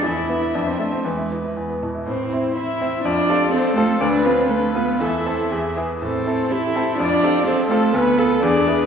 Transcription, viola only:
\new Staff \with { instrumentName = "Viola" } { \time 2/4 \key a \minor \tempo 4 = 122 r8 b8 r8 a8 | r8 e8 r8 e8 | e'2 | f'8 g'8 a'4 |
b'4 b'4 | a'4 gis'8 r8 | a'4 g'4 | f'8 g'8 a'4 |
b'8 a'8 gis'8 b'8 | }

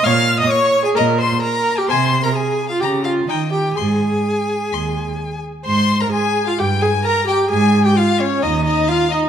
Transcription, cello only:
\new Staff \with { instrumentName = "Cello" } { \clef bass \time 4/4 \key aes \major \tempo 4 = 130 bes,4 r4 bes,4 r4 | c4 r4 des4 ees4 | aes,4 r4 ees,4 r4 | aes,4 r4 g,4 r4 |
aes,4 r4 ees,4 r4 | }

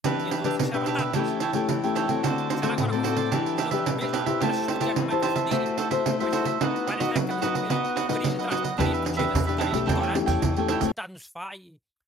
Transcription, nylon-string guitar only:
\new Staff \with { instrumentName = "Nylon-string guitar" } { \time 4/4 \key e \minor \tempo 4 = 110 << { <d' g' b'>8. <d' g' b'>8 <d' g' b'>8. <a cis' g'>8 r16 <a cis' g'>8 <a cis' g'>8 <a c' fis'>16~ | <a c' fis'>8. <a c' fis'>8 <a c' fis'>8. <d' g' b'>8 r16 <d' g' b'>8 <d' g' b'>8 <e' g' c''>16~ | <e' g' c''>8. <e' g' c''>8 <e' g' c''>8. <e' fis' c''>8 r16 <e' fis' c''>8 <e' fis' c''>8. | <dis' fis' b'>8 r16 <dis' fis' b'>8. <dis' fis' b'>8 <dis' fis' b'>8. <dis' fis' b'>8. <dis' fis' b'>16 r16 |
<d' g' b'>8. <d' g' b'>8 <d' g' b'>8 <a cis' g'>8. <a cis' g'>8 r16 <a cis' g'>8 <a c' fis'>16 | } \\ { e4 b,4 e4 e4 | d4 a,4 e4 b,4 | a4 e4 a4 a4 | b4 fis4 b4 fis4 |
e4 b,4 e4 e4 | } >> }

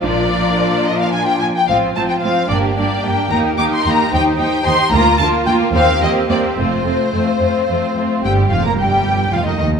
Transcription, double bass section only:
\new Staff \with { instrumentName = "Double bass section" } { \clef bass \time 6/8 \key bes \mixolydian \tempo 4. = 73 bes,,4 r2 | \key bes \major a,,8 r4 g,,8 r4 | ees,8 r4 ees,8 r4 | d,8 r4 ees,8 r4 |
f,,8 r2 r8 | g,,8 f,,16 r16 g,,4 f,,16 r16 ees,8 | }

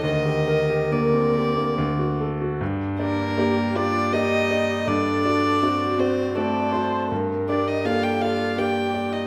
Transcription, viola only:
\new Staff \with { instrumentName = "Viola" } { \time 3/4 \key g \minor \tempo 4 = 80 bes'2~ bes'8 r8 | d'4 g'8 f'8 g'4 | a'4 fis'4 d''8 c''8 | bes'4 a'4 g'4 | }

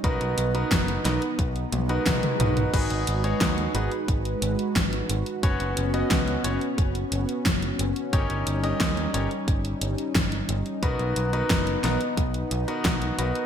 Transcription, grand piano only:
\new Staff \with { instrumentName = "Grand piano" } { \time 4/4 \key b \major \tempo 4 = 89 <b dis' fis' ais' b'>8. <b dis' fis' ais' b'>8. <b dis' fis' ais' b'>16 r4 <b dis' fis' ais' b'>8. <b dis' fis' ais' b'>8 | <b dis' fis' gis' b'>8. <b dis' fis' gis' cis''>8. <b dis' fis' gis' b'>16 r2 r16 | <b cis' fis' b' cis''>8. <b cis' fis' b' dis''>8. <b cis' fis' b' cis''>16 r2 r16 | <cis' dis' g' ais' cis''>8. <cis' dis' g' ais' dis''>8. <cis' dis' g' ais' cis''>16 r2 r16 |
<b dis' fis' ais' b'>8. <b dis' fis' ais' b'>8. <b dis' fis' ais' b'>16 r4 <b dis' fis' ais' b'>8. <b dis' fis' ais' b'>8 | }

